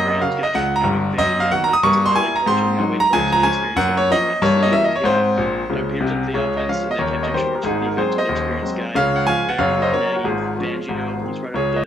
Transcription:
0.00 0.16 F#2 medium
0.00 0.21 A#3 medium
0.00 0.08 D#5 loud
0.08 0.20 D#5 medium
0.20 0.38 C#3 medium
0.20 0.38 A#3 soft
0.20 0.38 F#4 medium
0.20 0.42 F5 medium
0.43 0.53 D#5 medium
0.54 0.81 C#2 medium
0.54 0.74 F#5 loud
0.76 0.86 A#5 loud
0.84 1.10 G1 medium
0.84 1.10 G2 medium
1.18 1.45 F#2 medium
1.18 1.39 D#5 loud
1.40 1.50 F5 loud
1.51 1.68 D#3 medium
1.51 1.69 A#3 medium
1.51 1.69 F#4 medium
1.51 1.61 F#5 loud
1.64 1.73 A#5 loud
1.73 1.83 D#6 loud
1.83 2.10 G2 medium
1.83 2.02 A#3 medium
1.83 2.03 C#6 loud
2.06 2.15 C6 loud
2.15 2.33 G3 medium
2.15 2.33 A#3 medium
2.15 2.34 E4 medium
2.15 2.36 G#5 loud
2.36 2.46 A#5 medium
2.46 2.74 G#2 medium
2.46 2.65 C4 medium
2.46 3.00 C6 loud
2.79 2.96 F#3 medium
2.79 2.97 G#3 medium
2.79 2.96 D#4 medium
3.00 3.11 A#5 loud
3.13 3.39 C#2 loud
3.13 3.31 F3 medium
3.13 3.33 G#5 loud
3.33 3.43 A#5 loud
3.43 3.61 F3 medium
3.43 3.61 G#3 medium
3.43 3.61 C#4 medium
3.43 3.75 G#5 loud
3.76 4.03 F#2 loud
3.76 3.95 A#3 medium
3.76 3.97 F#5 loud
3.97 4.08 C#5 loud
4.10 4.27 F3 medium
4.10 4.28 A#3 medium
4.10 4.28 C#4 medium
4.10 4.42 D#5 loud
4.42 4.68 G2 loud
4.42 4.60 A#3 medium
4.42 4.62 C#5 loud
4.63 4.73 D#5 medium
4.71 4.89 E3 medium
4.71 4.90 A#3 medium
4.71 4.90 C#4 medium
4.71 4.83 E5 loud
4.84 4.94 D#5 medium
4.96 5.05 C#5 medium
5.04 5.31 G#2 loud
5.04 5.23 C4 medium
5.04 6.02 C5 loud
5.37 5.61 A#1 medium
5.37 5.62 A#2 medium
5.69 5.94 C#2 medium
5.69 5.94 C#3 medium
6.00 6.25 C2 medium
6.00 6.25 C3 medium
6.34 6.61 C#2 medium
6.34 6.62 C#3 medium
6.34 6.55 G#4 medium
6.34 6.56 C#5 medium
6.57 6.67 D#5 medium
6.69 6.86 F3 soft
6.69 6.86 G#3 soft
6.69 6.86 C#4 soft
6.69 6.89 C#5 medium
6.69 6.89 F5 medium
6.91 7.00 D#5 medium
6.98 7.26 D#1 medium
6.98 7.26 D#2 medium
6.98 7.20 A#4 medium
6.98 7.20 C#5 medium
7.23 7.33 D#5 medium
7.33 7.50 D#3 soft
7.33 7.51 G3 soft
7.33 7.51 A#3 soft
7.33 7.53 G4 medium
7.33 7.54 C5 medium
7.55 7.65 G4 soft
7.55 7.65 A#4 medium
7.63 7.91 G#1 medium
7.63 7.91 G#2 medium
7.63 7.85 D#4 medium
7.63 7.86 G#4 medium
7.86 7.97 A#4 medium
7.96 8.14 F#3 soft
7.96 8.15 G#3 soft
7.96 8.15 C4 soft
7.96 8.17 G#4 medium
7.96 8.17 C5 medium
8.18 8.90 C5 medium
8.18 8.94 D#5 medium
8.28 8.56 D#1 medium
8.28 8.56 D#2 medium
8.62 8.80 F#3 soft
8.62 8.80 G#3 soft
8.62 8.81 C4 medium
8.95 9.22 C#2 medium
8.95 9.22 C#3 medium
8.95 9.15 C#5 medium
8.95 9.16 F5 loud
9.16 9.26 F#5 medium
9.26 9.44 F3 soft
9.26 9.44 G#3 medium
9.26 9.45 C#4 medium
9.26 9.47 F5 medium
9.26 9.48 G#5 loud
9.49 9.59 F#5 loud
9.58 9.86 F#1 medium
9.58 9.86 F#2 medium
9.58 9.79 C#5 medium
9.58 9.80 F5 medium
9.82 9.92 C5 medium
9.82 9.92 D#5 medium
9.93 10.10 F#3 soft
9.93 10.10 A#3 soft
9.93 10.10 C#4 soft
9.93 10.11 A#4 medium
9.93 10.13 C#5 medium
10.13 10.24 F#4 medium
10.13 10.24 A#4 medium
10.24 10.52 G#1 medium
10.24 10.51 G#2 medium
10.24 11.40 F4 soft
10.24 11.43 G#4 medium
10.58 10.76 F3 soft
10.58 10.76 G#3 soft
10.58 10.76 C#4 soft
10.88 11.16 G#1 medium
10.88 11.17 G#2 medium
11.21 11.39 D#3 soft
11.21 11.39 G#3 soft
11.21 11.40 C4 soft
11.54 11.81 C#2 medium
11.54 11.81 C#3 medium
11.54 11.75 G#4 medium
11.54 11.76 C#5 medium
11.76 11.84 D#5 medium

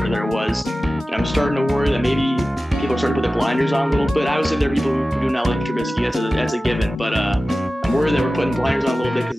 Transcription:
0.00 0.13 B1 medium
0.00 0.41 D#3 medium
0.00 0.41 F#3 medium
0.00 0.41 A#3 medium
0.00 0.42 B3 medium
0.00 0.41 F#4 medium
0.13 0.61 G#4 medium
0.13 closed hi-hat soft
0.31 muted slap bass stroke soft
0.31 closed hi-hat medium
0.48 0.64 B1 medium
0.48 closed hi-hat soft
0.64 0.98 D#3 medium
0.64 0.98 F#3 medium
0.64 0.98 A#3 medium
0.64 0.98 B3 medium
0.64 0.98 C#4 medium
0.64 1.01 A#4 medium
0.64 muted slap bass stroke soft
0.64 snare medium
0.64 closed hi-hat medium
0.83 0.98 D#2 medium
0.83 kick medium
1.00 2.02 D#4 medium
1.00 closed hi-hat medium
1.17 1.33 A#1 medium
1.17 1.34 D#3 medium
1.17 1.34 F#3 medium
1.17 1.34 A#3 medium
1.17 1.34 B3 medium
1.17 1.34 F#4 medium
1.34 1.51 C#2 medium
1.34 2.44 C#3 medium
1.34 2.44 F3 medium
1.34 2.44 A#3 medium
1.34 2.45 B3 medium
1.34 2.45 D#4 medium
1.34 kick medium
1.34 closed hi-hat medium
1.69 2.01 C#2 medium
1.69 snare soft
1.69 closed hi-hat medium
1.86 kick medium
1.86 closed hi-hat soft
2.02 2.20 G#1 medium
2.02 2.67 F4 medium
2.02 snare medium
2.20 muted slap bass stroke soft
2.20 mid tom soft
2.38 2.54 C#2 medium
2.38 snare medium
2.56 2.70 D#2 medium
2.56 snare medium
2.71 3.20 D#2 medium
2.71 3.16 D#3 medium
2.71 3.16 F#3 medium
2.71 3.16 A#3 medium
2.71 3.02 C#4 medium
2.71 3.17 C#4 medium
2.71 3.42 F#4 medium
2.71 3.17 F5 medium
2.71 kick medium
2.71 crash medium
2.90 closed hi-hat soft
3.06 3.37 D#4 medium
3.06 closed hi-hat soft
3.25 3.39 A#1 medium
3.40 3.73 D#3 medium
3.40 3.73 F#3 medium
3.40 3.73 A#3 medium
3.40 3.73 C#4 medium
3.40 3.74 D#4 medium
3.40 3.71 F4 medium
3.40 4.10 A#4 medium
3.40 snare medium
3.40 closed hi-hat medium
3.58 3.91 D#3 medium
3.58 closed hi-hat soft
3.75 4.05 F4 medium
3.75 closed hi-hat soft
3.92 4.07 C#2 medium
3.92 4.79 D#3 medium
3.92 4.80 F#3 medium
3.92 4.80 A#3 medium
3.92 4.80 C#4 medium
3.92 4.80 F#4 medium
3.92 kick medium
4.08 4.61 C#5 medium
4.08 kick medium
4.08 closed hi-hat medium
4.26 muted slap bass stroke soft
4.26 closed hi-hat soft
4.43 4.76 D#2 medium
4.43 4.73 D#4 medium
4.43 closed hi-hat soft
4.60 kick medium
4.60 closed hi-hat soft
4.76 5.09 D#2 medium
4.76 5.08 A#3 medium
4.76 5.48 C#5 medium
4.76 snare medium
4.76 closed hi-hat medium
5.11 5.28 C#2 medium
5.11 closed hi-hat medium
5.29 muted slap bass stroke soft
5.29 closed hi-hat soft
5.45 5.62 B1 loud
5.45 5.90 D#3 medium
5.45 5.90 A3 medium
5.45 5.90 B3 medium
5.45 5.76 C#4 medium
5.45 5.90 C#4 medium
5.45 5.91 F#4 medium
5.45 6.17 B4 medium
5.45 kick medium
5.45 closed hi-hat medium
5.79 6.10 D#4 medium
5.79 muted slap bass stroke soft
5.79 closed hi-hat medium
5.97 6.12 B1 medium
6.13 6.47 D#3 medium
6.13 6.47 A3 medium
6.13 6.47 B3 medium
6.13 6.47 C#4 medium
6.13 6.45 F4 medium
6.13 6.47 F#4 medium
6.13 6.83 A4 medium
6.13 snare loud
6.13 closed hi-hat medium
6.31 6.47 D#2 medium
6.31 kick medium
6.31 closed hi-hat soft
6.47 6.79 F4 medium
6.47 closed hi-hat medium
6.65 6.97 A1 medium
6.65 7.54 D#3 medium
6.65 7.54 A3 medium
6.65 7.54 B3 medium
6.65 7.54 C#4 medium
6.65 7.54 F#4 medium
6.65 closed hi-hat soft
6.82 kick medium
6.82 closed hi-hat medium
6.99 muted slap bass stroke soft
7.15 7.48 B1 medium
7.15 7.47 D#4 medium
7.15 closed hi-hat medium
7.34 kick medium
7.49 7.66 F#2 medium
7.49 7.81 B3 medium
7.49 7.98 C#5 medium
7.49 snare loud
7.49 closed hi-hat medium
7.67 muted slap bass stroke soft
7.84 8.16 A#1 medium
7.84 8.68 A#2 medium
7.84 8.67 E3 medium
7.84 8.68 G#3 medium
7.84 8.68 D#4 medium
7.84 8.68 F#4 medium
7.84 kick medium
7.84 open hi-hat medium
8.02 8.56 B4 medium
8.02 closed hi-hat soft
8.17 8.67 A#1 loud
8.17 8.49 C#4 medium
8.17 closed hi-hat medium
8.36 closed hi-hat soft
8.52 8.83 D#4 medium
8.52 9.32 A#4 medium
8.52 closed hi-hat medium
8.69 8.85 C#2 medium
8.86 9.20 E3 medium
8.86 9.20 G#3 medium
8.86 9.20 A#3 medium
8.86 9.20 D#4 medium
8.86 9.18 E4 medium
8.86 9.21 F#4 medium
8.86 muted slap bass stroke soft
8.86 snare loud
8.86 closed hi-hat medium
9.04 9.32 A#2 medium
9.04 closed hi-hat soft
9.21 9.32 E4 medium
9.21 closed hi-hat medium

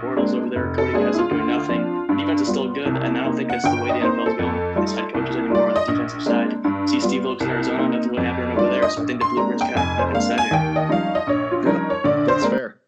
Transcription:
0.00 0.11 A#1 medium
0.17 0.42 G#3 medium
0.17 0.42 A#3 medium
0.17 0.42 C4 medium
0.17 0.42 D4 medium
0.55 0.87 F1 medium
0.78 0.91 A4 medium
0.93 1.18 G#3 medium
0.93 1.18 A#3 soft
0.93 1.18 C4 soft
0.93 1.19 D4 medium
0.93 1.17 G#4 medium
1.14 1.16 E4 medium
1.18 2.04 F4 medium
1.31 1.63 D2 medium
1.68 1.94 F3 medium
1.68 1.95 C4 soft
1.68 1.95 D4 medium
2.09 2.41 G2 medium
2.47 2.72 G3 soft
2.47 2.73 B3 soft
2.47 2.73 F4 medium
2.85 3.19 C2 medium
2.85 3.19 C3 medium
3.24 3.50 A#3 medium
3.24 3.50 C4 soft
3.24 3.50 D#4 medium
3.50 3.63 F#5 medium
3.64 3.96 G1 medium
3.64 3.88 G5 medium
3.89 4.02 D#5 medium
4.01 4.26 A#3 medium
4.01 4.26 C4 soft
4.01 4.27 D#4 medium
4.01 4.26 C5 medium
4.26 5.10 A4 medium
4.39 4.71 F2 medium
4.76 5.01 G3 medium
4.76 5.01 A3 medium
4.76 5.01 D#4 medium
4.76 5.02 F4 medium
5.14 5.46 C2 medium
5.50 5.75 G3 medium
5.50 5.76 A3 medium
5.50 5.76 D#4 medium
5.50 5.76 F4 medium
5.55 5.76 D5 medium
5.76 5.88 D#5 loud
5.88 6.20 A#1 medium
6.26 6.51 G#3 medium
6.26 6.51 A#3 medium
6.26 6.51 C4 medium
6.26 6.51 D4 medium
6.64 6.96 G2 medium
7.02 7.27 G3 medium
7.02 7.27 B3 medium
7.02 7.28 F4 medium
7.40 7.73 C2 medium
7.77 8.04 A#3 medium
7.77 8.04 C4 medium
7.77 8.04 D#4 medium
8.17 8.52 F2 medium
8.55 8.83 G3 medium
8.55 8.83 A3 soft
8.55 8.83 D4 medium
8.55 8.83 D#4 medium
8.55 8.83 F4 medium
8.55 8.83 D5 medium
8.82 8.91 D#5 loud
8.97 9.30 A#1 medium
9.21 9.35 C6 medium
9.37 9.62 G#3 soft
9.37 9.63 A#3 soft
9.37 9.63 C4 soft
9.37 9.63 D4 medium
9.37 9.60 A#5 medium
9.61 9.74 G5 medium
9.75 10.08 F1 medium
9.75 10.08 F2 medium
9.75 9.99 G#5 medium
9.99 10.13 C5 medium
10.12 10.38 G#3 soft
10.12 10.38 A#3 soft
10.12 10.39 C4 soft
10.12 10.39 D4 medium
10.12 10.38 F5 medium
10.38 10.51 G#5 loud
10.51 10.84 D#2 medium
10.51 10.76 G5 medium
10.76 10.89 D#5 medium
10.89 11.15 F3 medium
10.89 11.15 G3 medium
10.89 11.15 C#4 soft
10.89 11.15 D#4 medium
10.89 11.14 F5 medium
11.15 11.28 D#5 medium
11.27 11.60 A#1 medium
11.27 11.52 C#5 medium
11.51 11.65 F4 medium
11.65 11.91 F3 medium
11.65 11.91 G3 soft
11.65 11.91 C#4 soft
11.65 11.91 D#4 medium
11.65 11.89 A#4 medium
11.90 12.03 C#5 medium
12.04 12.36 A#1 medium
12.04 12.36 D3 medium
12.04 12.28 D5 medium
12.28 12.41 C5 medium
12.42 12.58 G#3 medium
12.42 12.58 A#3 medium
12.42 12.58 C4 medium
12.42 12.58 D4 medium
12.42 12.58 A#4 medium

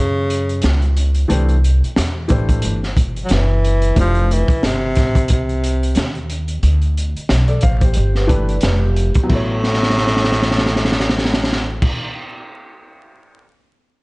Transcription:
0.00 0.60 F#2 medium
0.00 0.98 C#3 medium
0.30 closed hi-hat medium
0.49 closed hi-hat soft
0.62 1.27 C#2 loud
0.62 snare loud
0.62 closed hi-hat medium
0.82 closed hi-hat soft
0.97 closed hi-hat medium
1.15 closed hi-hat soft
1.28 1.80 C2 loud
1.28 1.54 E3 medium
1.28 1.54 A3 medium
1.28 1.54 D4 medium
1.28 1.54 G4 medium
1.28 1.55 C5 medium
1.28 closed hi-hat medium
1.49 closed hi-hat soft
1.64 closed hi-hat medium
1.83 muted upright bass stroke soft
1.83 closed hi-hat soft
1.96 2.29 E2 medium
1.96 snare loud
1.96 closed hi-hat medium
2.28 2.62 A1 loud
2.28 2.77 E3 medium
2.28 2.78 A3 medium
2.28 2.78 D4 medium
2.28 2.79 G4 medium
2.28 2.79 C5 medium
2.28 kick medium
2.28 closed hi-hat medium
2.49 kick medium
2.49 closed hi-hat medium
2.62 3.27 G1 medium
2.62 closed hi-hat medium
2.83 snare soft
2.97 kick loud
2.97 closed hi-hat medium
3.16 closed hi-hat soft
3.25 3.34 F#3 medium
3.25 closed hi-hat medium
3.31 3.94 F#1 medium
3.31 3.98 E3 loud
3.31 snare loud
3.64 closed hi-hat medium
3.82 closed hi-hat medium
3.95 4.46 F1 loud
3.95 4.37 A3 medium
3.95 4.37 D4 medium
3.95 4.37 E4 medium
3.95 4.38 G4 medium
3.95 4.38 C5 medium
3.95 kick medium
3.95 closed hi-hat medium
4.00 4.34 F3 loud
4.15 closed hi-hat soft
4.31 4.67 E3 loud
4.31 closed hi-hat medium
4.48 kick loud
4.48 closed hi-hat soft
4.63 4.97 G1 medium
4.63 5.31 C3 loud
4.63 snare loud
4.63 closed hi-hat medium
4.95 5.28 A1 loud
4.95 kick medium
4.95 snare soft
4.95 closed hi-hat medium
5.15 kick medium
5.15 closed hi-hat soft
5.28 5.93 C2 medium
5.28 6.27 C3 medium
5.28 kick medium
5.28 closed hi-hat medium
5.49 closed hi-hat soft
5.64 closed hi-hat medium
5.83 closed hi-hat soft
5.95 6.60 D#2 medium
5.95 snare loud
5.95 closed hi-hat medium
6.15 closed hi-hat soft
6.30 closed hi-hat medium
6.48 closed hi-hat soft
6.63 7.13 D2 loud
6.63 closed hi-hat medium
6.82 closed hi-hat soft
6.97 closed hi-hat medium
7.16 muted upright bass stroke soft
7.16 closed hi-hat soft
7.29 7.61 B1 medium
7.29 snare loud
7.29 closed hi-hat medium
7.48 7.62 A4 medium
7.48 7.62 D5 medium
7.48 closed hi-hat soft
7.61 7.95 A1 medium
7.61 7.80 C5 medium
7.61 7.81 F5 medium
7.61 kick medium
7.61 closed hi-hat medium
7.81 8.14 G4 medium
7.81 8.13 C5 medium
7.81 kick medium
7.81 closed hi-hat medium
7.94 8.60 G1 medium
7.94 8.15 G4 medium
7.94 closed hi-hat medium
8.15 8.47 G4 medium
8.15 8.47 B4 medium
8.15 snare soft
8.27 8.53 E3 medium
8.27 8.54 A3 medium
8.27 8.54 D4 medium
8.27 8.54 G4 medium
8.27 8.55 B4 medium
8.27 kick loud
8.27 closed hi-hat medium
8.49 8.62 B4 medium
8.49 8.62 D5 medium
8.49 closed hi-hat soft
8.61 9.13 F1 medium
8.61 8.81 G4 medium
8.61 8.81 B4 medium
8.61 snare loud
8.61 closed hi-hat medium
8.82 9.27 G4 medium
8.96 closed hi-hat medium
9.14 muted upright bass stroke medium
9.14 kick medium
9.14 closed hi-hat medium
9.23 11.86 F#3 medium
9.23 11.88 B3 medium
9.29 11.90 A1 medium
9.29 11.91 A2 loud
9.29 11.89 E4 medium
9.29 11.91 A4 medium
9.29 kick medium
9.29 crash medium
9.35 11.92 C#5 medium
9.64 snare soft
9.74 snare soft
9.83 snare medium
9.90 snare medium
9.98 snare medium
10.07 snare medium
10.17 snare medium
10.24 snare medium
10.32 snare medium
10.42 snare medium
10.51 snare medium
10.58 snare medium
10.66 snare medium
10.76 snare medium
10.85 snare medium
10.92 snare medium
11.00 snare medium
11.09 snare medium
11.18 snare medium
11.25 snare medium
11.34 snare loud
11.44 snare medium
11.52 snare medium
11.82 kick loud
11.82 crash loud

